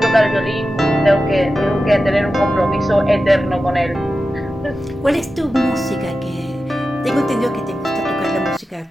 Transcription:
0.00 0.74 A3 medium
0.00 0.74 C4 medium
0.00 0.74 E4 medium
0.00 0.75 A5 loud
0.78 1.54 D3 medium
0.78 1.52 C4 soft
0.78 1.52 F4 medium
0.78 1.53 E5 loud
1.56 2.32 G3 medium
1.56 2.31 B3 soft
1.56 2.31 G4 soft
1.56 2.32 D5 medium
2.34 5.51 C4 medium
2.34 5.11 C5 medium
3.95 5.51 E4 soft
3.95 5.51 G4 soft
5.55 8.57 C4 medium
5.55 6.68 E5 loud
6.70 7.07 D5 medium
7.09 8.57 E4 soft
7.09 8.57 G4 soft
7.09 7.83 C5 medium
7.85 8.05 E5 medium
8.05 8.25 D5 medium
8.24 8.44 E5 medium
8.46 8.57 C5 medium

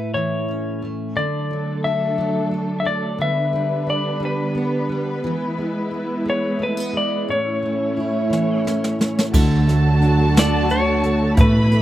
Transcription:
0.00 1.17 A2 medium
0.00 0.82 A3 soft
0.00 1.23 E4 soft
0.00 0.14 B4 medium
0.14 1.16 E3 medium
0.14 0.86 C#5 medium
0.48 1.23 C#4 soft
0.82 1.23 A3 soft
1.15 3.18 D3 medium
1.15 3.18 F#3 medium
1.15 3.18 A3 medium
1.15 3.18 D4 medium
1.15 3.18 A4 medium
1.15 1.80 D5 medium
1.51 2.17 F#3 soft
1.84 3.27 D4 soft
1.84 2.48 E5 medium
2.18 2.84 F#3 medium
2.51 3.27 A3 soft
2.80 2.86 E5 medium
2.85 3.26 F#3 soft
2.85 3.18 D5 medium
3.18 5.24 D3 medium
3.18 5.22 D3 medium
3.18 5.22 G3 medium
3.18 7.25 B3 medium
3.18 5.23 D4 medium
3.18 7.25 B4 medium
3.18 3.89 E5 medium
3.53 4.19 G3 soft
3.87 5.30 D4 soft
3.87 4.21 D5 medium
4.20 4.88 G3 medium
4.25 4.96 B4 medium
4.55 5.30 B3 soft
4.89 5.31 G3 soft
5.24 8.30 E3 medium
5.24 7.28 G#3 medium
5.24 7.27 E4 medium
5.58 6.24 G#3 soft
5.91 7.35 E4 medium
6.26 6.92 G#3 medium
6.30 6.63 C#5 medium
6.59 6.77 A3 soft
6.63 6.97 B4 medium
6.77 7.35 B3 soft
6.93 7.35 G#3 soft
6.97 7.30 D5 medium
7.28 9.33 A2 medium
7.28 9.31 A3 medium
7.28 9.31 C#4 medium
7.28 9.31 E4 medium
7.28 9.31 C#5 medium
7.28 8.62 C#5 medium
7.63 8.99 A3 soft
7.97 9.40 E4 medium
8.30 9.34 E3 medium
8.30 snare soft
8.65 9.40 C#4 soft
8.65 snare medium
8.84 snare medium
8.99 9.67 A3 soft
8.99 snare medium
9.19 snare medium
9.33 11.33 D2 loud
9.33 11.35 D3 medium
9.33 11.37 D3 medium
9.33 11.36 F#3 medium
9.33 11.81 A3 medium
9.33 11.35 F#4 medium
9.33 11.33 A5 medium
9.33 kick loud
9.33 crash medium
9.67 10.34 A3 medium
9.67 snare soft
9.67 closed hi-hat medium
10.01 11.44 D4 medium
10.01 closed hi-hat soft
10.35 11.03 A3 medium
10.35 snare loud
10.35 closed hi-hat medium
10.39 10.71 D5 medium
10.69 11.44 F#4 medium
10.69 11.34 C#5 medium
10.69 closed hi-hat medium
11.03 11.37 A3 medium
11.03 closed hi-hat medium
11.36 11.81 A1 loud
11.36 11.81 B2 medium
11.36 11.81 E3 medium
11.36 11.81 A3 medium
11.36 11.81 E4 medium
11.36 11.81 B5 loud
11.36 kick loud
11.36 closed hi-hat medium
11.41 11.81 B4 medium
11.72 11.81 B3 medium
11.72 closed hi-hat medium

